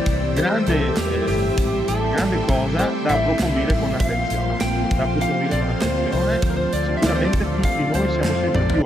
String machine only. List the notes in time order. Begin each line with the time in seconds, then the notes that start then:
Already playing: C5 E5 G5 E6
1.57 A4 G5 C6
4.00 A#3 C5 F5
6.43 A4 D5